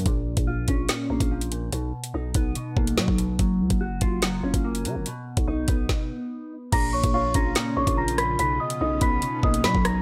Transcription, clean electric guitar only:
\new Staff \with { instrumentName = "Clean electric guitar" } { \clef bass \time 4/4 \key bes \phrygian \tempo 4 = 144 bes,4 f'8 des'8 bes,8 bes8 f8 bes,8 | b,4 dis'8 b8 b,8 ais8 fis8 b,8 | ges4 ges'8 f'8 ges8 des'8 bes8 ges8 | b,4 dis'8 b2~ b8 |
bes,4 f'8 des'8 bes,8 bes8 f8 bes,8 | b,4 dis'8 b8 b,8 ais8 fis8 b,8 | }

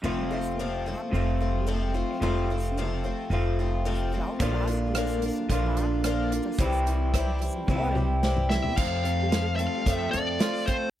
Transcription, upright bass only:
\new Staff \with { instrumentName = "Upright bass" } { \clef bass \time 4/4 \key f \major \tempo 4 = 110 f,,2 f,,2 | f,,2 f,,2 | bes,,2 bes,,2 | c,2 c,2 |
f,2 f,8 f,8 r4 | }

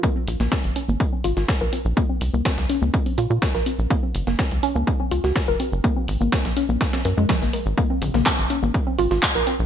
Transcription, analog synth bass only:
\new Staff \with { instrumentName = "Analog synth bass" } { \clef bass \time 4/4 \key ges \lydian \tempo 4 = 124 r8 bes,,16 bes,,16 r16 aes,,16 r16 aes,,16 r8 aes,,16 aes,,16 r16 bes,,16 r16 bes,,16 | r8 c,16 c,16 r16 des,16 r16 des,16 r8 bes,16 bes,16 r16 bes,,16 r16 bes,,16 | r8 ges,,16 ges,,16 r16 des,16 r16 des,16 r8 des,16 des,16 r16 ges,,16 r16 ges,,16 | r8 aes,,16 aes,,16 r16 bes,,16 r16 bes,,16 r8 ges,16 ges,16 r16 aes,,16 r16 aes,,16 |
r8 bes,,16 bes,,16 r16 aes,,16 r16 aes,,16 r8 aes,,16 aes,,16 r16 bes,,16 r16 bes,,16 | }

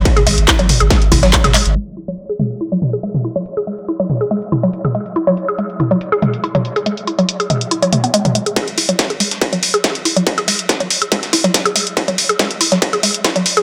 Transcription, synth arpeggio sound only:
\new Staff \with { instrumentName = "Synth arpeggio sound" } { \clef bass \time 4/4 \key fis \dorian \tempo 4 = 141 r16 gis'16 gis16 r16 e'16 fis16 r16 gis'16 gis16 r16 e'16 fis16 r16 gis'16 gis16 r16 | gis16 r16 e'16 fis16 r16 gis'16 gis16 r16 e'16 fis16 r16 gis'16 gis16 r16 e'16 fis16 | r16 gis'16 gis16 r16 e'16 fis16 r16 gis'16 gis16 r16 e'16 fis16 r16 gis'16 gis16 r16 | e'16 fis16 r16 gis'16 gis16 r16 e'16 fis16 r16 gis'16 gis16 r16 e'16 fis16 r16 gis'16 |
gis16 r16 e'16 fis16 r16 gis'16 gis16 r16 e'16 fis16 a16 b16 gis16 fis16 gis16 gis'16 | gis16 r16 e'16 fis16 r16 gis'16 gis16 r16 e'16 fis16 r16 gis'16 gis16 r16 e'16 fis16 | r16 gis'16 gis16 r16 e'16 fis16 r16 gis'16 gis16 r16 e'16 fis16 r16 gis'16 gis16 r16 | e'16 fis16 r16 gis'16 gis16 r16 e'16 fis16 r16 gis'16 gis16 r16 e'16 fis16 r16 gis'16 | }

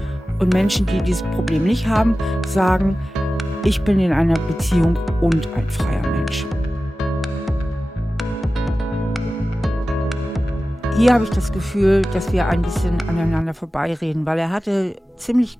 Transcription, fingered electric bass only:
\new Staff \with { instrumentName = "Fingered electric bass" } { \clef bass \time 4/4 \key cis \minor \tempo 4 = 125 cis,8 a,,4 a,,4 a,,4 a,,8~ | a,,8 cis,4 cis,4 cis,4 cis,8~ | cis,8 gis,,4 gis,,4 gis,,4 gis,,8~ | gis,,8 cis,4 cis,4 cis,4 cis,8~ |
cis,8 a,,4 a,,4 a,,4 a,,8~ | a,,8 cis,4 cis,4 cis,4 cis,8~ | cis,8 gis,,4 gis,,4 gis,,4 gis,,8 | }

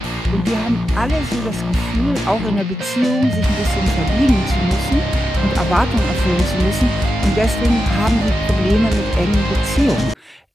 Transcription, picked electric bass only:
\new Staff \with { instrumentName = "Picked electric bass" } { \clef bass \time 4/4 \key c \minor \tempo 4 = 142 bes,,8 bes,,8 bes,,8 bes,,8 bes,,8 f,,8 bes,,8 bes,,8 | bes,,8 bes,,8 bes,,8 b,,8 r2 | c,,8 c,,8 c,,8 c,,8 c,,8 c,,8 c,,8 c,,8 | c,,8 c,,8 c,,8 g,,8 c,,8 c,,8 g,,8 aes,,8 |
aes,,8 aes,,8 aes,,8 aes,,8 aes,,8 aes,,8 aes,,8 aes,,8 | aes,,8 aes,,8 aes,,8 ees,,8 aes,,8 aes,,8 aes,,8 aes,,8 | }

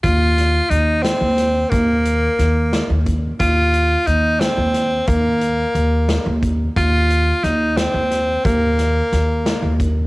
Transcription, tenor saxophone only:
\new Staff \with { instrumentName = "Tenor saxophone" } { \time 5/8 \key c \minor \tempo 4 = 89 f'4 ees'8 c'4 | bes2 r8 | f'4 ees'8 c'4 | bes2 r8 |
f'4 ees'8 c'4 | bes2 r8 | }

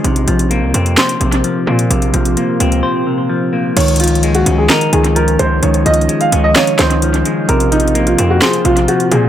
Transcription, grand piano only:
\new Staff \with { instrumentName = "Grand piano" } { \time 4/4 \key des \major \tempo 4 = 129 r1 | r1 | des''8 f'8. ges'8 aes'16 bes'8 aes'8 bes'8 c''8 | des''8 ees''8. f''8 ees''16 des''8 c''4. |
bes'8 ees'8. f'8 ges'16 aes'8 f'8 ges'8 aes'8 | }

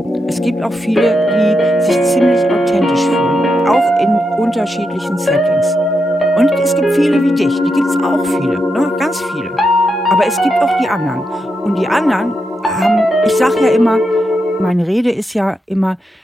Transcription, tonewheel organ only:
\new Staff \with { instrumentName = "Tonewheel organ" } { \time 12/8 \key bes \minor \tempo 4. = 65 <ges ces' d'>8 <f bes des'>1~ <f bes des'>4. | <ges d' ces''>8 <f des' bes'>1~ <f des' bes'>4. | <ges f' bes'>1. | <ges ees' f' a'>1. | }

